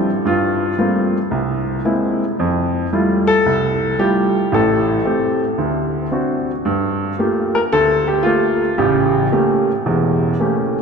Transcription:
0.25 0.71 G2 medium
0.25 0.77 F4 medium
0.78 1.16 G3 soft
0.78 1.17 A3 soft
0.78 1.17 A#3 soft
0.78 1.17 C4 soft
0.78 1.17 F4 medium
1.31 1.78 C2 medium
1.85 2.23 G#3 soft
1.85 2.23 A#3 soft
1.85 2.23 C4 soft
1.85 2.23 E4 medium
2.39 2.85 F2 medium
2.93 3.30 G3 medium
2.93 3.30 A3 soft
2.93 3.31 E4 soft
2.93 3.31 F4 medium
3.27 4.00 A4 loud
3.46 3.92 C2 medium
3.99 4.37 G3 soft
3.99 4.37 A3 soft
3.99 4.37 E4 soft
3.99 4.37 F4 medium
3.99 4.54 G4 medium
4.52 4.98 A1 medium
4.52 4.98 A2 medium
4.52 5.39 A4 medium
5.05 5.43 A3 soft
5.05 5.43 C4 soft
5.05 5.43 G4 medium
5.58 6.05 D2 medium
6.11 6.50 C4 soft
6.11 6.50 D4 soft
6.11 6.50 F#4 medium
6.65 7.12 G2 medium
7.19 7.57 A3 soft
7.19 7.57 A#3 soft
7.19 7.57 F4 soft
7.19 7.57 G4 medium
7.55 7.60 A#4 medium
7.72 8.19 D2 medium
7.72 8.06 A4 medium
8.08 8.25 G4 medium
8.23 8.63 A3 soft
8.23 8.64 A#3 soft
8.23 8.74 F4 medium
8.23 8.64 G4 medium
8.78 9.25 A1 medium
8.78 9.25 C#3 medium
8.78 9.31 G4 medium
9.32 9.71 A3 medium
9.32 9.71 A#3 soft
9.32 9.71 C#4 soft
9.32 9.71 G4 medium
9.86 10.32 E1 medium
9.86 10.32 E2 medium
10.40 10.78 A3 soft
10.40 10.78 A#3 soft
10.40 10.78 C#4 soft
10.40 10.78 G4 medium

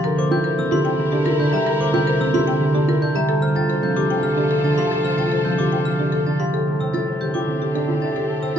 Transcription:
0.00 1.11 C4 medium
0.04 3.14 D2 medium
0.04 3.11 E4 medium
0.04 0.22 A#4 loud
0.04 3.11 A#4 medium
0.04 0.22 A#4 medium
0.18 1.78 A#3 medium
0.18 0.36 C5 medium
0.18 0.36 D6 medium
0.31 1.92 C3 medium
0.31 0.49 E4 loud
0.31 0.49 G5 medium
0.31 0.49 G6 loud
0.44 0.62 A#4 loud
0.44 0.63 C5 medium
0.58 0.97 E3 medium
0.58 0.76 C4 medium
0.58 0.76 E6 medium
0.71 1.39 D3 medium
0.71 0.90 E4 loud
0.71 0.90 G4 medium
0.71 0.90 C6 loud
0.85 1.03 C4 medium
0.85 1.03 G5 loud
0.99 2.19 E3 medium
0.99 1.17 G4 medium
1.12 2.73 C4 medium
1.12 1.30 D4 loud
1.12 1.30 G4 medium
1.26 1.44 E4 medium
1.26 1.44 A#4 loud
1.39 2.32 D3 medium
1.39 1.57 D4 medium
1.39 1.57 G6 medium
1.53 3.14 G3 medium
1.53 1.71 G4 loud
1.53 1.71 E5 medium
1.53 1.71 A#5 loud
1.66 1.84 A#4 loud
1.66 1.84 A#4 medium
1.80 3.31 A#3 medium
1.80 1.98 C5 medium
1.80 1.98 D6 medium
1.93 3.31 C3 medium
1.93 2.11 E4 loud
1.93 2.12 G5 medium
1.93 2.12 G6 loud
2.07 2.25 A#4 loud
2.07 2.25 C5 medium
2.20 2.59 E3 medium
2.20 2.38 C4 loud
2.20 2.39 E6 medium
2.34 3.01 D3 loud
2.34 2.52 E4 loud
2.34 2.52 G4 medium
2.34 2.52 C6 loud
2.47 2.65 C4 medium
2.47 2.65 G5 loud
2.60 3.31 E3 medium
2.60 2.79 G4 medium
2.74 4.35 C4 medium
2.74 2.92 D4 loud
2.74 2.93 G4 medium
2.88 3.06 E4 medium
2.88 3.06 A#4 loud
3.02 3.31 D3 medium
3.02 3.19 D4 medium
3.02 3.20 G6 medium
3.15 4.76 G3 medium
3.15 3.33 G4 loud
3.15 3.33 E5 medium
3.15 3.33 A#5 loud
3.28 6.39 D2 loud
3.28 6.36 F4 medium
3.28 3.46 A4 medium
3.28 3.47 A4 loud
3.28 6.36 A4 medium
3.41 5.02 A3 medium
3.41 3.60 C5 medium
3.41 3.60 F6 medium
3.55 5.16 C3 medium
3.55 3.73 F4 loud
3.55 3.74 G5 medium
3.55 3.74 A6 loud
3.69 3.87 A4 loud
3.69 3.87 C5 medium
3.82 4.21 F3 medium
3.82 4.01 C4 medium
3.82 4.01 G6 medium
3.96 4.62 D3 medium
3.96 4.14 F4 loud
3.96 4.14 G4 medium
3.96 4.14 D6 loud
4.10 4.28 C4 medium
4.10 4.28 G5 loud
4.23 5.44 F3 medium
4.23 4.41 G4 medium
4.23 4.41 F6 medium
4.36 5.97 C4 medium
4.36 4.55 D4 medium
4.36 4.55 G4 medium
4.50 4.68 F4 medium
4.50 4.68 A4 loud
4.63 5.57 D3 medium
4.63 4.82 D4 medium
4.63 4.82 A6 medium
4.77 6.38 G3 medium
4.77 4.95 G4 loud
4.77 4.95 F5 medium
4.77 4.95 C6 medium
4.91 5.09 A4 medium
4.91 5.09 A4 loud
5.04 6.66 A3 medium
5.04 5.22 C5 medium
5.04 5.22 F6 medium
5.17 6.55 C3 medium
5.17 5.36 F4 medium
5.17 5.36 G5 medium
5.17 5.36 A6 medium
5.31 5.49 A4 medium
5.31 5.49 C5 medium
5.45 5.84 F3 medium
5.45 5.63 C4 medium
5.45 5.63 G6 medium
5.58 6.25 D3 medium
5.58 5.76 F4 medium
5.58 5.76 G4 medium
5.58 5.76 D6 medium
5.72 5.90 C4 medium
5.72 5.90 G5 medium
5.85 6.55 F3 medium
5.85 6.03 G4 medium
5.85 6.03 F6 medium
5.98 8.59 C4 medium
5.98 6.17 D4 medium
5.98 6.17 G4 medium
6.12 6.30 F4 medium
6.12 6.30 A4 medium
6.26 6.55 D3 medium
6.26 6.44 D4 medium
6.26 6.44 A6 medium
6.39 8.59 G3 medium
6.39 6.52 G4 medium
6.39 6.57 F5 medium
6.39 6.57 C6 medium
6.53 8.59 A2 medium
6.53 8.59 C4 medium
6.53 6.71 G4 medium
6.53 8.59 G4 medium
6.53 6.71 A4 medium
6.67 8.28 A3 medium
6.67 6.85 A4 medium
6.80 8.41 C3 medium
6.80 6.98 C5 medium
6.80 6.98 G5 medium
6.80 6.98 E6 medium
6.94 7.12 E4 medium
6.94 7.12 A4 medium
6.94 7.11 A6 medium
7.08 7.46 E3 medium
7.08 7.25 C5 medium
7.21 7.87 D3 medium
7.21 7.39 C4 medium
7.21 7.39 G4 medium
7.21 7.38 G6 medium
7.34 7.52 E4 medium
7.34 7.52 G5 medium
7.34 7.52 D6 medium
7.47 8.59 E3 medium
7.47 7.66 C4 medium
7.61 7.79 G4 medium
7.75 7.93 D4 medium
7.75 7.93 A4 medium
7.88 8.59 D3 medium
7.88 8.06 E4 medium
8.02 8.20 D4 medium
8.02 8.20 E5 medium
8.02 8.20 A6 medium
8.16 8.33 G4 medium
8.16 8.33 A4 medium
8.29 8.59 A3 medium
8.29 8.47 A4 medium
8.42 8.59 C3 medium
8.42 8.59 C5 medium
8.42 8.59 G5 medium
8.42 8.59 E6 medium

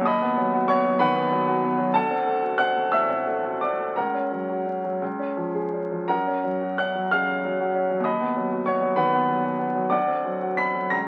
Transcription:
0.01 1.87 D#2 medium
0.05 0.65 D#5 medium
0.05 0.65 B5 medium
0.05 0.68 D#6 medium
0.22 0.46 B3 medium
0.37 0.62 F#3 soft
0.53 0.78 F#4 medium
0.68 0.94 B3 medium
0.68 0.98 C#5 medium
0.68 1.00 C#6 medium
0.84 1.09 F#3 soft
0.99 1.25 D#3 medium
0.99 1.90 B4 medium
0.99 1.90 F#5 medium
0.99 1.93 B5 loud
1.15 1.40 B3 medium
1.31 1.56 F#3 medium
1.47 1.72 F#4 medium
1.63 1.88 B3 soft
1.78 1.94 F#3 medium
1.94 3.93 D2 medium
1.94 2.55 A4 medium
1.94 2.55 F#5 medium
1.94 2.58 A5 medium
2.11 2.36 C4 soft
2.27 2.52 A3 soft
2.42 2.68 F#4 soft
2.58 2.85 C4 medium
2.58 2.90 F#5 medium
2.58 2.91 F#6 medium
2.76 3.02 A3 soft
2.92 3.20 A2 soft
2.92 3.58 E5 medium
2.92 3.61 E6 medium
3.10 3.37 C4 soft
3.27 3.55 A3 soft
3.44 3.72 F#4 soft
3.61 3.90 C4 soft
3.61 3.94 D5 medium
3.61 3.96 D6 medium
3.79 3.96 A3 soft
3.96 4.98 C#2 soft
3.96 4.98 A#4 soft
3.96 4.97 F#5 soft
3.96 5.01 A#5 medium
4.14 4.42 C#4 soft
4.32 4.59 F#3 soft
4.49 4.77 F#4 soft
4.67 4.94 C#4 soft
4.84 5.01 F#3 soft
5.02 6.06 C#2 soft
5.19 5.48 C#4 soft
5.37 5.66 F3 soft
5.55 5.84 G#4 soft
5.74 6.02 C#4 soft
5.92 6.09 F3 soft
6.08 8.01 F#2 soft
6.08 6.74 A#4 soft
6.08 6.74 F#5 soft
6.08 6.77 A#5 medium
6.27 6.54 C#4 soft
6.43 6.71 F#3 soft
6.61 6.88 F#4 soft
6.78 7.05 C#4 soft
6.78 7.10 F#5 medium
6.78 7.12 F#6 medium
6.96 7.22 F#3 soft
7.11 7.38 C#3 soft
7.11 8.01 F5 medium
7.11 8.05 F6 medium
7.28 7.53 C#4 soft
7.45 7.69 F#3 soft
7.60 7.84 F#4 soft
7.75 7.99 C#4 soft
7.90 8.05 F#3 soft
8.00 9.85 D#2 medium
8.04 8.62 D#5 medium
8.04 8.62 B5 medium
8.04 8.65 D#6 medium
8.20 8.45 B3 soft
8.37 8.60 F#3 soft
8.51 8.76 F#4 soft
8.66 8.91 B3 soft
8.66 8.95 C#5 medium
8.66 8.97 C#6 medium
8.81 9.06 F#3 soft
8.96 9.22 D#3 soft
8.96 9.87 B4 medium
8.96 9.87 F#5 medium
8.96 9.91 B5 medium
9.13 9.38 B3 soft
9.29 9.54 F#3 soft
9.44 9.69 F#4 soft
9.59 9.85 B3 soft
9.75 9.91 F#3 soft
9.90 10.89 D2 soft
9.90 10.54 D5 medium
9.90 10.54 F#5 medium
9.90 10.57 D6 medium
10.08 10.34 C4 soft
10.24 10.51 F#3 soft
10.41 10.68 F#4 soft
10.57 10.85 C4 soft
10.57 10.90 B5 medium
10.57 10.92 B6 medium
10.75 10.92 F#3 soft
10.90 11.07 C#2 medium
10.90 11.07 A#5 medium
10.90 11.07 A#6 medium

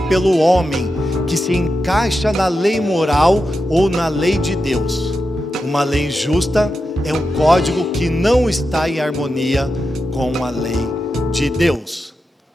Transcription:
0.00 0.24 B1 medium
0.00 0.14 B3 soft
0.00 0.55 C#4 medium
0.00 0.56 D4 medium
0.00 0.14 E4 medium
0.00 0.57 E4 medium
0.00 0.57 A4 medium
0.16 closed hi-hat soft
0.16 high conga medium
0.32 closed hi-hat medium
0.32 muted conga soft
0.55 kick medium
0.55 high conga medium
0.72 0.91 F1 medium
0.72 0.90 C4 medium
0.72 0.91 D#4 medium
0.72 0.92 G4 medium
0.72 0.92 A4 medium
0.72 cross-stick loud
0.72 closed hi-hat medium
0.95 1.28 C2 medium
0.95 1.05 C4 medium
0.95 1.06 D#4 medium
0.95 1.06 G4 medium
0.95 1.07 A4 medium
0.95 high conga medium
1.11 1.52 C4 medium
1.11 1.52 D#4 medium
1.11 1.53 G4 medium
1.11 1.54 A4 medium
1.11 closed hi-hat medium
1.11 muted conga soft
1.11 low conga medium
1.51 1.84 B1 medium
1.51 2.81 B3 medium
1.51 1.92 D4 medium
1.51 1.93 F#4 medium
1.51 1.94 A4 medium
1.51 closed hi-hat medium
1.51 high conga medium
1.93 2.43 C#2 medium
1.93 kick medium
1.93 closed hi-hat soft
1.93 muted conga soft
2.17 high conga medium
2.33 cross-stick loud
2.33 closed hi-hat medium
2.33 muted conga soft
2.56 2.72 A4 soft
2.56 2.72 F#5 soft
2.73 2.95 F#4 soft
2.73 2.95 D5 medium
2.73 closed hi-hat medium
2.73 low conga soft
2.97 3.35 D4 soft
2.97 3.34 B4 medium
3.12 4.29 B1 medium
3.12 3.76 C#4 medium
3.12 3.76 E4 medium
3.12 3.77 F#4 medium
3.12 3.78 A4 medium
3.12 kick loud
3.12 closed hi-hat medium
3.36 closed hi-hat soft
3.36 high conga medium
3.53 closed hi-hat medium
3.53 muted conga soft
3.76 closed hi-hat medium
3.76 high conga medium
3.93 cross-stick loud
3.93 closed hi-hat medium
3.93 muted conga soft
4.16 4.26 C#4 medium
4.16 4.26 E4 medium
4.16 4.27 F#4 medium
4.16 4.28 A4 medium
4.16 high conga medium
4.32 4.65 A1 medium
4.32 4.72 C#4 medium
4.32 4.72 E4 medium
4.32 4.74 F#4 medium
4.32 kick medium
4.32 closed hi-hat medium
4.32 muted conga soft
4.32 low conga medium
4.36 4.74 A4 medium
4.72 5.36 B1 medium
4.72 6.02 B3 medium
4.72 5.53 E4 medium
4.72 5.54 G#4 medium
4.72 5.52 A4 medium
4.72 closed hi-hat medium
4.72 muted conga soft
4.72 high conga medium
5.13 closed hi-hat medium
5.13 muted conga soft
5.37 high conga soft
5.53 5.76 C#4 soft
5.53 5.75 A4 medium
5.53 cross-stick medium
5.53 closed hi-hat medium
5.53 muted conga soft
5.77 6.15 E4 soft
5.77 6.15 C#5 medium
5.93 kick medium
5.93 closed hi-hat medium
5.93 low conga medium
6.16 6.54 B4 medium
6.31 6.65 B1 medium
6.31 6.96 C#4 medium
6.31 6.97 D4 medium
6.31 6.97 E4 medium
6.31 6.98 A4 medium
6.31 kick loud
6.31 closed hi-hat medium
6.31 muted conga soft
6.56 high conga medium
6.73 closed hi-hat medium
6.73 muted conga soft
6.96 kick medium
6.96 high conga medium
7.11 7.32 F1 medium
7.11 7.31 C4 medium
7.11 7.31 D#4 medium
7.11 7.32 G4 medium
7.11 7.33 A4 medium
7.11 cross-stick loud
7.11 closed hi-hat medium
7.34 7.69 C2 medium
7.34 7.46 C4 medium
7.34 7.46 D#4 medium
7.34 7.47 G4 medium
7.34 7.47 A4 medium
7.34 high conga medium
7.51 7.93 C4 medium
7.51 7.93 D#4 medium
7.51 7.94 G4 medium
7.51 7.94 A4 medium
7.51 closed hi-hat medium
7.55 low conga medium
7.92 8.26 B1 medium
7.92 8.33 B3 medium
7.92 8.33 D4 medium
7.92 8.34 F#4 medium
7.92 8.02 G#4 medium
7.92 closed hi-hat medium
7.92 muted conga soft
7.92 high conga medium
8.02 8.38 A4 medium
8.34 8.84 C#2 medium
8.34 kick medium
8.34 closed hi-hat medium
8.34 muted conga soft
8.57 high conga medium
8.74 8.97 A3 soft
8.74 8.96 F#4 medium
8.74 cross-stick loud
8.74 closed hi-hat medium
8.98 9.14 B3 soft
8.98 9.13 G#4 medium
9.14 9.37 C#4 medium
9.14 9.37 A4 medium
9.14 closed hi-hat medium
9.14 muted conga soft
9.14 low conga medium
9.37 9.76 D4 soft
9.37 9.75 B4 medium
9.52 10.74 B1 medium
9.52 10.17 C#4 medium
9.52 10.18 E4 medium
9.52 9.62 F4 medium
9.52 10.19 A4 medium
9.52 kick loud
9.52 closed hi-hat medium
9.52 muted conga soft
9.61 10.22 F#4 medium
9.78 high conga medium
9.94 closed hi-hat medium
9.94 muted conga soft
10.19 high conga medium
10.34 cross-stick loud
10.34 closed hi-hat medium
10.34 muted conga soft
10.55 10.66 C#4 medium
10.55 10.67 E4 medium
10.55 10.68 F#4 medium
10.55 10.68 A4 medium
10.55 high conga medium
10.72 11.06 A1 medium
10.72 11.13 C#4 medium
10.72 11.13 E4 medium
10.72 11.14 F#4 medium
10.72 11.15 A4 medium
10.72 kick medium
10.72 closed hi-hat medium
10.72 muted conga soft
10.72 low conga medium
11.13 11.47 B1 medium
11.13 11.75 B3 medium
11.13 11.75 E4 medium
11.13 11.75 G#4 medium
11.13 11.75 A4 medium
11.13 closed hi-hat medium
11.13 high conga medium
11.54 11.75 F#1 medium
11.54 closed hi-hat medium
11.54 muted conga soft

